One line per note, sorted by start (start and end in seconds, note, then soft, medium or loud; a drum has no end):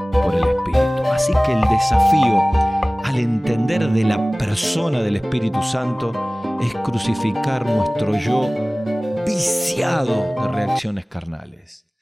0.00 0.71 G2 medium
0.00 0.12 B4 soft
0.00 0.13 D5 soft
0.00 0.13 B5 medium
0.13 0.43 G4 medium
0.13 0.23 B4 medium
0.13 0.42 B4 medium
0.13 0.23 B4 medium
0.13 0.42 D5 medium
0.13 0.42 G5 medium
0.13 0.43 B5 medium
0.13 bombo low medium
0.21 0.30 D5 medium
0.28 0.59 B4 medium
0.28 0.33 C5 medium
0.43 0.59 B4 medium
0.43 0.58 D5 medium
0.43 0.58 G5 medium
0.43 0.57 B5 medium
0.43 bombo rim medium
0.43 bombo low medium
0.58 0.73 B4 soft
0.58 0.73 D5 soft
0.58 0.73 B5 medium
0.73 1.90 C3 medium
0.73 1.03 G4 medium
0.73 1.01 C5 medium
0.73 1.02 C5 medium
0.73 1.03 C5 medium
0.73 1.02 D#5 medium
0.73 1.01 G5 medium
0.73 1.03 C6 medium
0.73 bombo low medium
1.02 1.18 C5 medium
1.02 1.36 D5 medium
1.02 1.37 D5 medium
1.02 1.18 D#5 medium
1.02 1.18 G5 medium
1.02 1.17 C6 medium
1.18 1.33 C5 soft
1.18 1.33 D#5 soft
1.18 1.33 C6 medium
1.33 1.63 G4 medium
1.33 1.62 C5 medium
1.33 1.63 D#5 medium
1.33 1.40 E5 medium
1.33 1.62 G5 medium
1.33 1.64 C6 medium
1.33 bombo low medium
1.39 1.64 D#5 medium
1.63 1.78 C5 medium
1.63 1.79 D#5 medium
1.63 1.78 G5 medium
1.63 2.79 G5 medium
1.63 1.72 G#5 medium
1.63 1.78 C6 medium
1.63 bombo rim medium
1.63 bombo low medium
1.71 2.81 G5 medium
1.79 1.93 C5 soft
1.79 1.94 D#5 soft
1.79 1.94 C6 soft
1.93 3.10 G2 medium
1.93 2.23 G4 medium
1.93 2.22 A#4 medium
1.93 2.23 D5 medium
1.93 2.22 G5 medium
1.93 2.23 A#5 medium
1.93 bombo low medium
2.23 2.38 A#4 medium
2.23 2.38 D5 medium
2.23 2.38 G5 medium
2.23 2.37 A#5 medium
2.23 bombo rim medium
2.38 2.53 A#4 soft
2.38 2.53 D5 medium
2.38 2.53 A#5 medium
2.53 2.83 G4 medium
2.53 2.83 A#4 medium
2.53 2.83 D5 loud
2.53 2.82 G5 medium
2.53 2.83 A#5 medium
2.53 bombo low medium
2.83 2.98 A#4 medium
2.83 2.98 D5 medium
2.83 2.98 G5 medium
2.83 2.97 A#5 medium
2.83 bombo rim medium
2.83 bombo low medium
2.98 3.13 A#4 soft
2.98 3.12 D5 medium
2.98 3.13 A#5 medium
3.13 3.71 D3 medium
3.13 3.42 A4 medium
3.13 3.43 D5 medium
3.13 3.44 F#5 medium
3.44 3.91 A3 soft
3.44 3.92 D4 soft
3.44 3.92 F#4 soft
3.44 3.58 A4 soft
3.44 3.59 D5 medium
3.44 3.57 F#5 medium
3.58 3.72 D5 soft
3.58 3.72 F#5 soft
3.73 4.32 A2 medium
3.73 4.01 A4 medium
3.73 4.02 D5 medium
3.73 4.03 F#5 medium
4.02 4.27 A3 soft
4.02 4.27 D4 soft
4.02 4.27 F#4 soft
4.02 4.18 A4 medium
4.02 4.18 D5 medium
4.02 4.17 F#5 medium
4.02 4.16 F#5 medium
4.18 4.32 D5 medium
4.18 4.33 D5 soft
4.18 4.33 F#5 medium
4.32 4.91 F3 medium
4.32 4.61 A4 medium
4.32 4.61 C5 medium
4.32 4.62 C5 medium
4.32 4.62 F5 medium
4.62 5.11 C4 soft
4.62 5.11 F4 soft
4.62 4.78 A4 medium
4.62 5.12 A4 soft
4.62 4.77 C5 medium
4.62 4.77 D#5 medium
4.62 4.76 F5 medium
4.77 4.92 C5 soft
4.77 4.92 D5 medium
4.77 4.93 F5 medium
4.92 5.51 C3 medium
4.92 5.22 A4 medium
4.92 5.21 C5 medium
4.92 5.23 C5 medium
4.92 5.24 F5 medium
5.23 5.47 C4 soft
5.23 5.48 F4 soft
5.23 5.39 A4 medium
5.23 5.48 A4 soft
5.23 5.51 C5 medium
5.23 5.38 C5 medium
5.23 5.37 F5 medium
5.38 5.53 C5 soft
5.38 5.53 F5 medium
5.53 6.12 C3 medium
5.53 5.83 G4 medium
5.53 5.82 C5 medium
5.53 5.82 D#5 medium
5.53 5.82 G5 medium
5.53 5.83 C6 medium
5.83 6.32 C4 soft
5.83 6.32 D#4 soft
5.83 6.32 G4 soft
5.83 5.98 C5 medium
5.83 5.97 D#5 medium
5.83 5.98 G5 medium
5.83 5.97 C6 medium
5.98 6.13 C5 soft
5.98 6.13 D#5 soft
5.98 6.13 C6 soft
6.13 6.72 G2 medium
6.13 6.44 G4 medium
6.13 6.42 C5 medium
6.13 6.43 D#5 medium
6.13 6.42 G5 medium
6.13 6.43 C6 medium
6.43 6.68 C4 soft
6.43 6.68 D#4 soft
6.43 6.68 G4 soft
6.43 6.58 C5 medium
6.43 6.58 D#5 medium
6.43 6.58 G5 soft
6.43 6.57 C6 medium
6.58 6.74 C5 soft
6.58 6.74 D#5 soft
6.58 6.74 C6 soft
6.74 7.33 G2 medium
6.74 7.04 G4 medium
6.74 7.02 A#4 medium
6.74 7.03 D5 medium
6.74 7.02 G5 medium
6.74 7.04 A#5 medium
7.03 7.52 A#3 soft
7.03 7.52 D4 soft
7.03 7.52 G4 soft
7.03 7.19 A#4 medium
7.03 7.18 D5 medium
7.03 7.19 G5 soft
7.03 7.17 A#5 medium
7.18 7.34 A#4 soft
7.18 7.34 D5 soft
7.18 7.34 A#5 medium
7.34 7.93 D3 medium
7.34 7.65 G4 medium
7.34 7.63 A#4 medium
7.34 7.64 D5 medium
7.34 7.63 G5 medium
7.34 7.65 A#5 medium
7.64 7.88 A#3 soft
7.64 7.89 D4 soft
7.64 7.89 G4 soft
7.64 7.80 A#4 medium
7.64 7.80 D5 medium
7.64 8.08 D5 medium
7.64 7.79 G5 medium
7.64 7.79 A#5 medium
7.80 7.95 A#4 soft
7.80 7.95 D5 soft
7.80 7.95 A#5 medium
7.95 8.53 D3 medium
7.95 8.24 A4 medium
7.95 8.24 D5 medium
7.95 8.25 F#5 medium
8.12 8.18 F5 medium
8.25 8.73 A3 soft
8.25 8.73 D4 soft
8.25 8.73 F#4 soft
8.25 8.40 A4 soft
8.25 8.40 D5 soft
8.25 8.39 F#5 soft
8.25 8.40 F#5 medium
8.40 8.55 D5 soft
8.40 8.83 D5 medium
8.40 8.55 F#5 soft
8.55 9.14 A2 medium
8.55 8.85 A4 medium
8.55 8.86 D5 medium
8.55 8.86 F#5 medium
8.85 9.09 A3 soft
8.85 9.10 D4 soft
8.85 9.10 F#4 soft
8.85 9.01 A4 soft
8.85 9.03 D5 medium
8.85 9.01 D5 soft
8.85 9.00 F#5 medium
9.01 9.76 C5 medium
9.01 9.16 D5 soft
9.01 9.16 F#5 soft
9.16 9.75 F3 medium
9.16 9.45 A4 medium
9.16 9.46 C5 medium
9.16 9.46 F5 medium
9.46 9.94 C4 soft
9.46 9.95 F4 soft
9.46 9.61 A4 soft
9.46 9.95 A4 soft
9.46 9.61 C5 soft
9.46 9.60 F5 medium
9.61 9.76 C5 soft
9.61 9.76 F5 soft
9.76 10.35 C3 medium
9.76 10.05 A4 medium
9.76 10.06 C5 medium
9.76 10.05 C5 medium
9.76 10.06 F5 medium
10.06 10.30 C4 soft
10.06 10.30 F4 soft
10.06 10.21 A4 soft
10.06 10.31 A4 soft
10.06 10.21 C5 medium
10.06 10.49 D#5 medium
10.06 10.20 F5 medium
10.21 10.35 C5 soft
10.21 10.36 F5 soft
10.36 10.79 C3 medium
10.36 10.67 G4 medium
10.36 10.66 C5 medium
10.36 10.66 D#5 medium
10.36 10.66 G5 medium
10.36 10.67 C6 medium
10.53 10.69 F5 medium
10.67 10.79 C4 soft
10.67 10.79 D#4 soft
10.67 10.79 G4 soft
10.67 10.79 C5 soft
10.67 10.79 D#5 medium
10.67 10.79 G5 soft
10.67 10.79 G5 medium
10.67 10.79 C6 medium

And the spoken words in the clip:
por el Espíritu. Así que el desafío al entender de la persona del Espíritu Santo es crucificar nuestro yo viciado de reacciones carnales.